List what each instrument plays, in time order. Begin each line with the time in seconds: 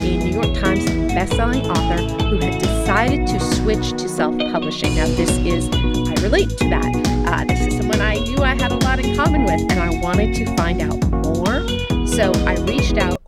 Already playing: analog synth pad B2 E3 G#3 E4, tine electric piano B3 E4 G#4
0.00 fm bass E2, clean electric guitar G#4
0.21 fm bass E2, closed hi-hat
0.32 closed hi-hat
0.43 fm bass E2, clean electric guitar C#5, kick, closed hi-hat
0.65 fm bass E2, tine electric piano B3 E4 G#4, clean electric guitar E4, closed hi-hat
0.76 closed hi-hat
0.87 fm bass E2, kick, snare, closed hi-hat
1.09 fm bass G#1, clean electric guitar F#4, closed hi-hat
1.20 closed hi-hat
1.31 fm bass A1, analog synth pad C#3 A3, tine electric piano C#4 E4 A4, clean electric guitar B4, kick, closed hi-hat
1.53 fm bass A1, clean electric guitar A4, closed hi-hat
1.64 tine electric piano C#4 E4 A4, closed hi-hat
1.75 fm bass A1, clean electric guitar G#4, kick, snare, closed hi-hat
1.97 fm bass A1, clean electric guitar A4, closed hi-hat
2.09 closed hi-hat
2.19 fm bass A1, clean electric guitar A4, kick, closed hi-hat
2.41 fm bass A1, tine electric piano C#4 E4 A4, clean electric guitar F#4, closed hi-hat
2.52 closed hi-hat
2.63 fm bass A1, clean electric guitar E4, kick, snare, closed hi-hat
2.86 fm bass A1, clean electric guitar F#4, closed hi-hat
2.97 closed hi-hat
3.08 fm bass B1, analog synth pad D#3 F#3 B3 F#4, tine electric piano B3 D#4 F#4, kick, closed hi-hat
3.30 fm bass B1, closed hi-hat
3.41 tine electric piano B3 D#4 F#4, closed hi-hat
3.52 fm bass B1, kick, snare, closed hi-hat
3.74 fm bass B1, closed hi-hat
3.85 closed hi-hat
4.18 tine electric piano B3 D#4 F#4
4.40 clean electric guitar D#5
4.62 clean electric guitar C#5
4.84 fm bass B1, tine electric piano B3 D#4 F#4, clean electric guitar B4, kick, closed hi-hat, crash, impact
5.06 fm bass B1, closed hi-hat
5.17 tine electric piano B3 D#4 F#4, closed hi-hat
5.28 fm bass B1, clean electric guitar C#5, kick, snare, closed hi-hat
5.50 fm bass B1, clean electric guitar C#5, closed hi-hat
5.61 closed hi-hat
5.72 fm bass B1, clean electric guitar B4, kick, closed hi-hat
5.84 tine electric piano B3 D#4 F#4
5.94 fm bass B1, closed hi-hat
6.05 closed hi-hat
6.16 fm bass B1, kick, snare, closed hi-hat
6.39 fm bass A1, closed hi-hat
6.50 closed hi-hat
6.61 fm bass B1, tine electric piano B3 D#4 F#4, clean electric guitar G#4, kick, closed hi-hat
6.83 fm bass B1, closed hi-hat
6.94 tine electric piano B3 D#4 F#4, closed hi-hat
7.05 fm bass B1, kick, snare, closed hi-hat
7.27 fm bass B1, closed hi-hat
7.38 closed hi-hat
7.49 fm bass B1, clean electric guitar F#4, kick, closed hi-hat
7.60 tine electric piano B3 D#4 G#4
7.71 fm bass B1, closed hi-hat
7.82 closed hi-hat
7.93 fm bass B1, clean electric guitar B4, kick, snare, closed hi-hat
8.15 fm bass E1, clean electric guitar C#5, closed hi-hat
8.26 closed hi-hat
8.37 fm bass F#1, tine electric piano A#3 C#4 F#4, kick, closed hi-hat
8.59 fm bass F#1, clean electric guitar C#5, closed hi-hat
8.70 tine electric piano A#3 C#4 F#4, closed hi-hat
8.81 fm bass F#1, kick, snare, closed hi-hat
9.03 fm bass F#1, clean electric guitar G#4, closed hi-hat
9.15 closed hi-hat
9.25 fm bass F#1, kick, closed hi-hat
9.36 tine electric piano A#3 C#4 E4
9.47 fm bass F#1, closed hi-hat
9.58 closed hi-hat
9.69 fm bass F#1, clean electric guitar F#4, kick, snare, closed hi-hat
9.92 fm bass E1, closed hi-hat
10.03 closed hi-hat
10.13 fm bass F#1, tine electric piano A#3 C#4 F#4, clean electric guitar F#4, kick, closed hi-hat
10.36 fm bass F#1, closed hi-hat
10.46 tine electric piano A#3 C#4 F#4, closed hi-hat
10.58 fm bass F#1, kick, snare, closed hi-hat
10.80 fm bass F#1, closed hi-hat
10.91 closed hi-hat
11.02 fm bass F#1, kick, closed hi-hat
11.13 tine electric piano A#3 C#4 F#4
11.24 fm bass F#1, closed hi-hat
11.35 closed hi-hat
11.46 fm bass F#1, clean electric guitar A#4, kick, snare, closed hi-hat
11.68 fm bass F#1, clean electric guitar B4, closed hi-hat
11.79 closed hi-hat
11.90 fm bass E1, analog synth pad E3 G#3 B3 F#4, tine electric piano B3 E4 G#4, kick, closed hi-hat
12.12 fm bass E1, clean electric guitar B4, closed hi-hat
12.23 tine electric piano B3 E4 G#4, clean electric guitar D#5, closed hi-hat
12.34 fm bass E1, kick, snare, closed hi-hat
12.56 fm bass E1, closed hi-hat
12.67 clean electric guitar C#5, closed hi-hat
12.78 fm bass E1, clean electric guitar B4, kick, closed hi-hat
12.90 tine electric piano B3 E4 G#4
13.00 fm bass E1, clean electric guitar C#5, closed hi-hat
13.11 closed hi-hat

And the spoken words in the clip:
a New York Times bestselling author who had decided to switch to self publishing. Now, this is I relate to that. Uh, this is someone I knew I had a lot in common with, and I wanted to find out more. So I reached out.